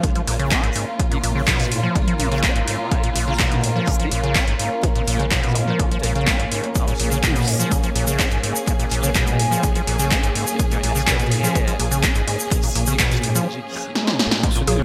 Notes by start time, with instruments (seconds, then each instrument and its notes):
Already playing: string section A#3 C#4 F4, ambient pad A#4 F5
0.03 sub bass A#1, acid bass C#3, kick, closed hi-hat
0.09 ambient pad A#5
0.15 acid bass F3, closed hi-hat
0.27 sub bass A#1, acid bass A#2, open hi-hat
0.39 acid bass C#3, closed hi-hat
0.51 acid bass C#4, kick, clap, closed hi-hat
0.63 sub bass G#1, acid bass G#2, closed hi-hat
0.75 acid bass G#2, open hi-hat
0.99 kick, closed hi-hat
1.12 acid bass A#2, closed hi-hat
1.23 sub bass A#1, acid bass A#2, open hi-hat
1.35 acid bass C#3
1.47 acid bass B2, kick, clap, closed hi-hat
1.60 sub bass A#2, closed hi-hat
1.71 acid bass G#2, open hi-hat
1.83 acid bass F3
1.95 sub bass A#1, acid bass C#3, kick, closed hi-hat
2.08 acid bass F3, closed hi-hat
2.20 sub bass A#1, acid bass A#2, open hi-hat
2.32 acid bass C#3, closed hi-hat
2.43 acid bass C#4, kick, clap, closed hi-hat
2.55 sub bass G#1, acid bass G#2, closed hi-hat
2.68 acid bass G#2, open hi-hat
2.91 kick, closed hi-hat
3.04 acid bass A#2, closed hi-hat
3.15 sub bass A#1, acid bass A#2, open hi-hat
3.28 acid bass C#3
3.39 acid bass B2, kick, clap, closed hi-hat
3.52 sub bass A#2, closed hi-hat
3.64 acid bass G#2, open hi-hat
3.76 acid bass F3
3.87 sub bass A#1, acid bass C#3, kick, closed hi-hat
4.00 acid bass F3, closed hi-hat
4.11 sub bass A#1, acid bass A#2, open hi-hat
4.24 acid bass C#3, closed hi-hat
4.35 acid bass C#4, kick, clap, closed hi-hat
4.48 sub bass G#1, acid bass G#2, closed hi-hat
4.59 acid bass G#2, open hi-hat
4.83 kick, closed hi-hat
4.95 acid bass A#2, closed hi-hat
5.07 sub bass A#1, acid bass A#2, open hi-hat
5.19 acid bass C#3, closed hi-hat
5.31 acid bass B2, kick, clap, closed hi-hat
5.43 sub bass A#2, closed hi-hat
5.55 acid bass G#2, open hi-hat
5.68 acid bass F3
5.79 sub bass A#1, acid bass C#3, kick, closed hi-hat
5.91 acid bass F3, closed hi-hat
6.03 sub bass A#1, acid bass A#2, open hi-hat
6.15 acid bass C#3, closed hi-hat
6.27 acid bass C#4, kick, clap, closed hi-hat
6.39 sub bass A#1, acid bass G#2, closed hi-hat
6.52 acid bass G#2, open hi-hat
6.64 closed hi-hat
6.75 string section G#4, kick, closed hi-hat, shaker
6.87 acid bass A#2, closed hi-hat, shaker
6.99 sub bass A#1, acid bass A#2, open hi-hat
7.11 acid bass C#3, shaker
7.23 acid bass B2, kick, clap, closed hi-hat, shaker
7.35 sub bass A#2, closed hi-hat, shaker
7.48 acid bass G#2, open hi-hat
7.60 acid bass F3, shaker
7.71 sub bass A#1, acid bass C#3, kick, closed hi-hat, shaker
7.83 acid bass F3, closed hi-hat, shaker
7.95 sub bass A#1, acid bass A#2, open hi-hat
8.07 acid bass C#3, ambient pad G#5, closed hi-hat, shaker
8.19 acid bass C#4, kick, clap, closed hi-hat, shaker
8.31 sub bass G#1, acid bass G#2, closed hi-hat, shaker
8.43 acid bass G#2, open hi-hat
8.56 shaker
8.67 kick, closed hi-hat, shaker
8.79 acid bass A#2, closed hi-hat, shaker
8.91 sub bass A#1, acid bass A#2, open hi-hat
9.03 acid bass C#3, shaker
9.15 acid bass B2, kick, clap, closed hi-hat, shaker
9.27 sub bass A#2, closed hi-hat, shaker
9.39 acid bass G#2, open hi-hat
9.51 acid bass F3, shaker
9.63 sub bass A#1, acid bass C#3, kick, closed hi-hat, shaker
9.75 acid bass F3, closed hi-hat, shaker
9.87 sub bass A#1, acid bass A#2, open hi-hat
9.99 acid bass C#3, closed hi-hat, shaker
10.11 acid bass C#4, kick, clap, closed hi-hat, shaker
10.23 sub bass G#1, acid bass G#2, closed hi-hat, shaker
10.35 acid bass G#2, open hi-hat
10.47 shaker
10.59 kick, closed hi-hat, shaker
10.71 acid bass A#2, closed hi-hat, shaker
10.83 sub bass A#1, acid bass A#2, open hi-hat
10.95 acid bass C#3, shaker
11.07 acid bass B2, kick, clap, closed hi-hat, shaker
11.19 sub bass A#2, closed hi-hat, shaker
11.31 acid bass G#2, open hi-hat
11.44 acid bass F3, shaker
11.55 sub bass A#1, acid bass C#3, kick, closed hi-hat, shaker
11.67 acid bass F3, closed hi-hat, shaker
11.79 sub bass A#1, acid bass A#2, open hi-hat
11.91 acid bass C#3, closed hi-hat, shaker
12.03 acid bass C#4, kick, clap, closed hi-hat, shaker
12.15 sub bass G#1, acid bass G#2, closed hi-hat, shaker
12.27 acid bass G#2, open hi-hat
12.39 shaker
12.51 kick, closed hi-hat, shaker
12.63 acid bass A#2, closed hi-hat, shaker
12.75 sub bass A#1, acid bass A#2, open hi-hat
12.86 acid bass C#3, shaker
12.99 acid bass B2, kick, clap, closed hi-hat, shaker
13.11 sub bass A#2, closed hi-hat, shaker
13.23 acid bass G#2, open hi-hat
13.35 acid bass F3, closed hi-hat, shaker
13.95 snare
14.07 snare
14.19 snare
14.31 snare
14.43 string section A#3 C#4 F4, kick, closed hi-hat
14.55 acid bass A#2, closed hi-hat
14.67 sub bass A#1, acid bass A#2, synth pluck G#4, open hi-hat